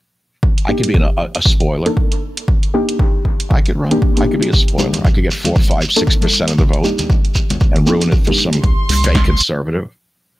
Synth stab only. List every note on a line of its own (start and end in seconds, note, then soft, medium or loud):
0.69 0.86 A#3 medium
0.69 0.86 D4 medium
0.69 0.87 D#4 medium
0.69 0.87 G4 medium
1.86 2.12 A#3 medium
1.86 2.12 D4 medium
1.86 2.12 D#4 medium
1.86 2.12 A4 loud
2.74 3.00 A#3 medium
2.74 3.00 D4 medium
2.74 3.00 D#4 medium
2.74 3.00 G4 loud
3.91 4.13 A#3 medium
3.91 4.13 D4 medium
3.91 4.13 D#4 medium
3.91 4.13 G4 medium
4.17 4.76 A#3 medium
4.17 4.76 D4 medium
4.17 4.76 D#4 medium
4.17 4.77 G4 medium
4.79 4.97 A#3 medium
4.79 4.97 D4 medium
4.79 4.97 D#4 medium
4.79 4.97 G4 medium
5.96 6.22 A#3 medium
5.96 6.23 D4 medium
5.96 6.23 D#4 medium
5.96 6.23 A4 loud
6.84 7.10 A#3 medium
6.84 7.10 D4 medium
6.84 7.10 D#4 medium
6.84 7.10 G4 loud
7.86 8.23 A#3 medium
7.86 8.24 D4 medium
7.86 8.24 D#4 medium
7.86 8.24 G4 loud
8.27 8.53 A#3 medium
8.27 8.53 D4 medium
8.27 8.53 D#4 medium
8.27 8.53 G4 loud
8.89 9.07 A#3 medium
8.89 9.07 D4 medium
8.89 9.07 D#4 medium
8.89 9.07 G4 medium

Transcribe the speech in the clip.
I could be a, a, spoiler. I could run. I could be a spoiler. I could get four, five, six percent of the vote and ruin it for some fake conservative.